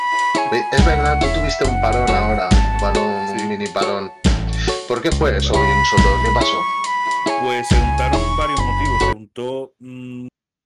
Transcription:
0.00 0.40 B5 loud
0.19 closed hi-hat medium
0.35 0.52 E4 medium
0.35 0.53 G#4 medium
0.35 0.53 C#5 medium
0.35 0.83 G#5 loud
0.35 closed hi-hat medium
0.77 1.20 C#2 medium
0.77 kick loud
0.77 snare loud
0.77 closed hi-hat medium
0.82 1.26 F#5 loud
1.06 closed hi-hat medium
1.21 1.48 E1 medium
1.21 1.39 E4 medium
1.21 1.40 G#4 medium
1.21 1.40 C#5 medium
1.21 1.70 E5 loud
1.21 open hi-hat medium
1.49 muted clean electric guitar stroke medium
1.49 closed hi-hat soft
1.64 2.06 F#1 loud
1.64 2.56 F#5 loud
1.64 closed hi-hat medium
1.93 closed hi-hat medium
2.07 2.34 F#1 loud
2.07 2.26 F#4 medium
2.07 2.26 A4 medium
2.07 2.27 C#5 loud
2.07 closed hi-hat medium
2.51 2.93 G#1 medium
2.51 3.83 A5 loud
2.51 kick loud
2.51 snare loud
2.51 closed hi-hat medium
2.79 closed hi-hat medium
2.95 3.13 F#4 medium
2.95 3.13 A4 medium
2.95 3.13 C#5 medium
2.95 closed hi-hat medium
3.39 closed hi-hat medium
3.66 closed hi-hat medium
3.81 3.99 F#4 medium
3.81 3.99 A4 medium
3.81 4.00 C#5 medium
3.81 closed hi-hat medium
4.24 4.66 A1 medium
4.24 kick loud
4.24 snare loud
4.24 closed hi-hat medium
4.53 closed hi-hat soft
4.68 4.85 F#4 medium
4.68 4.86 A4 loud
4.68 4.86 C#5 medium
4.68 open hi-hat medium
4.96 closed hi-hat soft
5.12 5.53 C#2 loud
5.12 closed hi-hat loud
5.40 closed hi-hat medium
5.53 5.81 C#2 loud
5.53 5.72 E4 medium
5.53 5.72 G#4 medium
5.53 5.73 C#5 loud
5.53 6.43 B5 loud
5.53 closed hi-hat medium
5.97 6.39 B1 medium
5.97 kick loud
5.97 snare loud
5.97 closed hi-hat loud
6.26 closed hi-hat medium
6.41 6.59 E4 medium
6.41 6.59 G#4 medium
6.41 6.59 C#5 medium
6.41 6.88 C#6 loud
6.41 closed hi-hat medium
6.84 7.31 B5 loud
6.84 closed hi-hat medium
7.11 closed hi-hat medium
7.26 7.45 E4 medium
7.26 7.45 G#4 medium
7.26 7.46 C#5 medium
7.26 7.72 G#5 loud
7.26 closed hi-hat medium
7.70 8.13 C#2 medium
7.70 8.18 G#5 loud
7.70 kick loud
7.70 snare loud
7.70 closed hi-hat medium
7.98 closed hi-hat medium
8.13 8.41 E1 medium
8.13 8.31 E4 medium
8.13 8.32 G#4 loud
8.13 8.32 C#5 loud
8.13 8.61 C#6 loud
8.13 open hi-hat medium
8.41 closed hi-hat soft
8.57 8.99 F#1 loud
8.57 9.13 B5 loud
8.57 closed hi-hat medium
8.85 closed hi-hat soft
9.00 9.13 F#1 medium
9.00 9.13 F#4 medium
9.00 9.13 A4 medium
9.00 9.13 C#5 medium
9.00 closed hi-hat medium

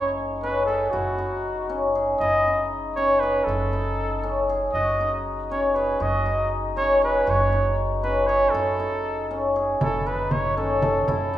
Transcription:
0.00 0.91 F#1 medium
0.00 0.43 C#4 medium
0.00 0.99 D#4 medium
0.00 0.68 G#4 medium
0.00 0.14 C#5 medium
0.43 1.69 C#4 medium
0.43 0.65 B4 medium
0.65 1.95 G#4 medium
0.65 0.92 A4 medium
0.91 2.18 F#1 medium
0.91 1.24 E4 medium
0.91 1.94 F#4 medium
1.18 2.27 D#4 medium
1.69 2.97 C#4 medium
1.95 3.22 G#4 medium
2.19 3.45 F#1 medium
2.19 2.54 E4 medium
2.19 2.67 D#5 medium
2.48 3.54 D#4 medium
2.96 4.23 C#4 medium
2.96 3.21 C#5 medium
3.20 4.49 G#4 medium
3.20 3.46 B4 medium
3.45 4.71 F#1 medium
3.45 3.79 E4 medium
3.45 4.47 A4 medium
3.73 5.00 D#4 medium
4.23 5.51 C#4 medium
4.49 5.75 G#4 medium
4.73 5.98 F#1 medium
4.73 6.00 F#4 medium
4.73 5.20 D#5 medium
5.01 6.25 D#4 medium
5.51 6.76 C#4 medium
5.51 5.77 C#5 medium
5.75 7.01 G#4 medium
5.75 6.03 B4 medium
6.00 7.25 F#1 medium
6.00 7.27 F#4 medium
6.00 6.52 D#5 medium
6.26 7.52 D#4 medium
6.77 8.03 C#4 medium
6.77 7.01 C#5 medium
7.02 8.28 G#4 medium
7.02 7.31 B4 medium
7.27 8.52 F#1 medium
7.27 10.52 F#4 medium
7.27 7.79 C#5 medium
7.53 8.60 D#4 medium
8.03 9.30 C#4 medium
8.03 8.29 B4 medium
8.27 9.55 G#4 medium
8.27 8.52 C#5 medium
8.51 9.78 F#1 medium
8.51 8.86 E4 medium
8.51 9.54 A4 medium
8.80 9.87 D#4 medium
9.31 10.57 C#4 medium
9.56 10.89 G#4 medium
9.81 11.05 F#1 medium
9.81 10.12 E4 medium
9.81 10.09 A4 medium
9.81 frame drum medium
10.06 11.14 D#4 medium
10.06 10.33 B4 medium
10.31 10.56 C#5 medium
10.31 frame drum medium
10.57 11.37 C#4 medium
10.57 11.04 A4 medium
10.82 11.37 A4 medium
10.82 frame drum medium
11.07 11.37 F#1 medium
11.07 11.37 E4 medium
11.07 11.37 A4 medium
11.07 frame drum medium
11.34 11.37 D#4 medium

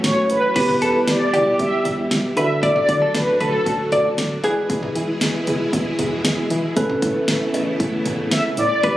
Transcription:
0.00 0.16 A1 loud
0.00 0.54 E3 medium
0.00 0.52 F#3 medium
0.00 0.52 A3 medium
0.00 0.54 A3 medium
0.00 0.52 C#4 medium
0.00 0.54 C#4 medium
0.00 0.52 F#4 medium
0.00 snare loud
0.04 0.31 C#5 loud
0.04 closed hi-hat medium
0.30 0.42 A1 loud
0.30 1.10 B4 loud
0.30 closed hi-hat medium
0.55 0.68 E1 loud
0.55 2.35 B2 medium
0.55 2.35 E3 medium
0.55 2.35 G3 medium
0.55 2.33 B3 medium
0.55 2.33 E4 medium
0.55 2.35 E4 medium
0.55 2.33 G4 medium
0.55 2.35 G4 medium
0.55 0.71 B4 loud
0.55 kick loud
0.55 closed hi-hat medium
0.55 crash loud
0.69 mid tom medium
0.81 0.93 E2 loud
0.81 0.97 A4 medium
0.81 closed hi-hat medium
1.07 1.19 E1 loud
1.07 1.56 D5 loud
1.07 snare loud
1.07 closed hi-hat medium
1.33 1.45 E1 loud
1.33 1.82 G4 medium
1.33 closed hi-hat medium
1.33 mid tom medium
1.59 1.71 E1 loud
1.59 2.08 E5 loud
1.59 kick loud
1.59 closed hi-hat medium
1.85 1.97 E1 loud
1.85 closed hi-hat medium
1.85 mid tom loud
1.98 2.10 E1 loud
2.11 2.23 E1 loud
2.11 snare loud
2.11 closed hi-hat medium
2.37 4.42 A2 medium
2.37 4.42 D3 medium
2.37 2.72 D3 loud
2.37 4.42 F#3 medium
2.37 4.40 D4 medium
2.37 4.42 D4 medium
2.37 4.40 F#4 medium
2.37 4.42 F#4 medium
2.37 4.40 A4 medium
2.37 2.45 B4 medium
2.37 2.73 E5 loud
2.37 closed hi-hat medium
2.63 2.79 D5 loud
2.63 kick loud
2.63 closed hi-hat medium
2.76 3.12 D5 loud
2.76 mid tom medium
2.89 3.00 D3 loud
2.89 kick loud
2.89 closed hi-hat medium
3.02 3.17 A4 medium
3.14 3.26 D2 loud
3.14 3.41 B4 loud
3.14 snare loud
3.14 closed hi-hat medium
3.40 3.52 D2 loud
3.40 4.14 A4 medium
3.40 3.48 B4 medium
3.40 closed hi-hat medium
3.40 mid tom medium
3.66 3.78 D2 loud
3.66 kick loud
3.66 closed hi-hat medium
3.92 4.04 D2 loud
3.92 4.08 D5 medium
3.92 closed hi-hat medium
3.92 mid tom loud
4.05 4.17 D2 loud
4.18 4.30 D2 loud
4.18 snare loud
4.18 closed hi-hat medium
4.44 6.74 B2 medium
4.44 4.79 E3 loud
4.44 6.74 E3 medium
4.44 6.74 G#3 medium
4.44 6.47 E4 medium
4.44 6.74 E4 medium
4.44 6.74 G#4 medium
4.44 6.47 G#4 medium
4.44 4.52 G#4 medium
4.44 6.47 B4 medium
4.44 closed hi-hat medium
4.70 kick loud
4.70 closed hi-hat medium
4.83 mid tom medium
4.95 5.07 E3 loud
4.95 closed hi-hat medium
5.21 5.33 E2 loud
5.21 snare loud
5.21 closed hi-hat medium
5.47 5.59 E2 loud
5.47 closed hi-hat medium
5.47 mid tom medium
5.73 5.85 E2 loud
5.73 kick loud
5.73 closed hi-hat medium
5.99 6.11 E2 loud
5.99 closed hi-hat medium
5.99 mid tom loud
6.12 6.24 E2 loud
6.25 6.36 E2 loud
6.25 snare loud
6.25 closed hi-hat medium
6.50 6.62 E3 loud
6.50 closed hi-hat medium
6.76 6.88 A1 loud
6.76 8.81 C#3 medium
6.76 8.81 E3 medium
6.76 8.81 A3 medium
6.76 8.81 B3 medium
6.76 8.79 C#4 medium
6.76 8.81 E4 medium
6.76 8.80 A4 medium
6.76 8.80 B4 medium
6.76 kick loud
6.76 closed hi-hat medium
6.90 mid tom medium
7.02 7.14 A2 medium
7.02 kick loud
7.02 closed hi-hat medium
7.28 7.40 A1 loud
7.28 snare loud
7.28 closed hi-hat medium
7.54 7.66 A1 loud
7.54 closed hi-hat medium
7.54 cowbell medium
7.80 7.92 A1 loud
7.80 kick loud
7.80 closed hi-hat medium
8.05 8.18 A1 loud
8.05 closed hi-hat medium
8.05 mid tom loud
8.19 8.30 A1 loud
8.31 8.44 A1 loud
8.31 8.44 E5 medium
8.31 snare loud
8.31 closed hi-hat medium
8.57 8.69 A2 loud
8.57 8.96 D5 loud
8.57 closed hi-hat medium
8.83 8.95 E1 loud
8.83 8.96 B2 medium
8.83 8.96 E3 medium
8.83 8.96 G3 medium
8.83 8.96 E4 medium
8.83 8.96 G4 medium
8.83 8.96 B4 medium
8.83 8.96 B4 loud
8.83 kick loud
8.83 closed hi-hat medium

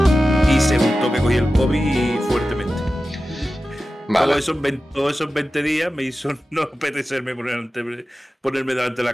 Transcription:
0.04 0.39 B1 loud
0.04 1.12 F#3 medium
0.04 2.64 G#3 medium
0.04 1.12 G#3 medium
0.04 1.52 B3 medium
0.04 1.12 B3 medium
0.04 1.13 C#4 medium
0.04 1.53 D#4 medium
0.04 1.52 D#4 medium
0.04 1.13 D#4 medium
0.04 1.19 D#4 loud
0.04 1.52 C#5 medium
0.04 1.52 F#5 medium
0.04 kick loud
0.04 closed hi-hat medium
0.04 tambourine medium
0.43 0.76 C#2 loud
0.43 kick medium
0.43 snare soft
0.43 closed hi-hat medium
0.43 tambourine soft
0.79 1.02 F#3 medium
0.79 1.02 C#4 medium
0.79 1.03 D#4 medium
0.79 1.03 G#4 medium
0.79 snare loud
0.79 closed hi-hat medium
0.79 tambourine medium
1.17 1.51 F#1 medium
1.17 closed hi-hat medium
1.17 tambourine medium
1.53 2.06 G#1 loud
1.53 2.61 F#3 medium
1.53 2.61 G#3 medium
1.53 2.65 B3 medium
1.53 2.62 B3 medium
1.53 2.65 D#4 medium
1.53 2.62 D#4 loud
1.53 4.13 F#4 medium
1.53 2.65 G#4 medium
1.53 2.62 A#4 medium
1.53 2.64 B4 medium
1.53 2.64 G#5 medium
1.53 kick loud
1.53 closed hi-hat medium
1.92 2.17 F#4 medium
1.92 closed hi-hat medium
1.92 tambourine medium
2.16 2.72 G#4 medium
2.29 2.63 B1 loud
2.29 2.51 F#3 medium
2.29 2.52 B3 medium
2.29 2.52 D#4 medium
2.29 2.52 A#4 medium
2.29 snare loud
2.29 closed hi-hat medium
2.29 tambourine medium
2.66 3.33 E1 loud
2.66 3.88 D#3 medium
2.66 3.86 E3 medium
2.66 3.87 F#3 medium
2.66 4.15 F#3 medium
2.66 3.87 G#3 medium
2.66 4.13 B3 medium
2.66 4.15 B3 medium
2.66 3.88 B3 medium
2.66 4.13 G#4 medium
2.66 4.15 G#4 medium
2.66 4.13 E5 loud
2.66 open hi-hat medium
2.66 tambourine soft
2.70 3.06 B4 loud
2.87 kick loud
3.04 closed hi-hat loud
3.04 tambourine medium
3.42 3.75 G#1 medium
3.42 3.53 F#4 medium
3.42 kick medium
3.42 snare soft
3.42 closed hi-hat medium
3.42 tambourine soft
3.62 4.20 G#4 medium
3.62 closed hi-hat medium
3.78 4.01 F#3 medium
3.78 4.01 B3 medium
3.78 4.02 D#4 medium
3.78 4.02 G#4 medium
3.78 snare loud
3.78 closed hi-hat medium
3.78 tambourine medium
4.16 4.49 D#2 loud
4.16 5.36 E3 medium
4.16 6.01 E3 medium
4.16 5.36 G3 medium
4.16 5.99 A#3 medium
4.16 5.37 A#3 medium
4.16 6.02 C#4 medium
4.16 5.37 C#4 medium
4.16 6.01 D#4 medium
4.16 5.37 D#4 medium
4.16 5.99 G4 medium
4.16 6.01 G4 medium
4.16 4.55 C#5 loud
4.16 5.99 D#5 medium
4.16 closed hi-hat medium
4.16 tambourine medium
4.37 kick loud
4.54 5.05 D#2 medium
4.54 5.09 E3 medium
4.54 5.09 C#4 medium
4.54 5.09 G4 loud
4.54 kick loud
4.54 closed hi-hat medium
4.54 tambourine soft
4.91 5.03 C#4 loud
4.91 kick loud
4.91 closed hi-hat medium
4.91 tambourine medium
5.14 5.64 D#4 loud
5.28 5.62 E2 loud
5.28 5.51 E3 medium
5.28 5.51 A#3 medium
5.28 5.51 C#4 medium
5.28 5.51 G4 medium
5.28 snare loud
5.28 closed hi-hat medium
5.28 tambourine medium
5.65 kick medium
5.65 closed hi-hat medium
5.65 tambourine soft
5.69 7.13 D#4 loud
5.86 6.01 E2 medium
6.02 6.36 B1 loud
6.02 7.09 F#3 medium
6.02 7.09 G#3 medium
6.02 7.51 G#3 medium
6.02 7.10 B3 medium
6.02 7.51 B3 medium
6.02 7.10 C#4 medium
6.02 6.11 D4 medium
6.02 7.51 D#4 medium
6.02 7.50 D#4 medium
6.02 7.49 C#5 medium
6.02 7.50 F#5 loud
6.02 closed hi-hat loud
6.02 tambourine medium
6.10 7.13 D#4 medium
6.41 6.74 C#2 medium
6.41 kick medium
6.41 closed hi-hat medium
6.41 tambourine soft
6.61 closed hi-hat medium
6.77 6.99 D#3 medium
6.77 7.00 G#3 medium
6.77 7.00 C#4 medium
6.77 7.00 F#4 loud
6.77 snare loud
6.77 closed hi-hat medium
6.77 tambourine medium
7.15 7.48 A#1 medium
7.15 open hi-hat soft
7.15 tambourine medium

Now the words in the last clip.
Y se juntó que cogí el COVID fuertemente. Vale. Todos, esos 20, todos esos 20 días me hizo no apetecerme ponerme delante de la